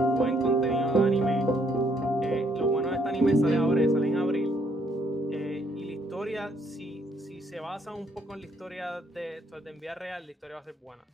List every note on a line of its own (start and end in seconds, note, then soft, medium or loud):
0.00 0.91 C3 medium
0.00 0.11 G4 soft
0.00 0.20 C5 soft
0.00 0.69 F5 medium
0.20 0.59 C5 soft
0.45 0.84 G4 soft
0.69 1.10 F5 soft
0.95 1.50 G3 soft
0.95 1.36 C5 soft
1.21 1.63 F5 soft
1.48 1.91 C5 soft
1.74 2.20 G4 soft
2.02 2.50 F5 soft
2.31 2.80 C5 soft
2.61 3.10 G4 soft
2.92 3.21 F5 soft
3.21 7.91 G2 soft
3.32 8.02 D3 soft
3.44 8.13 A#3 soft
3.56 8.26 D4 soft
3.67 8.37 G4 soft
3.79 8.49 A#4 soft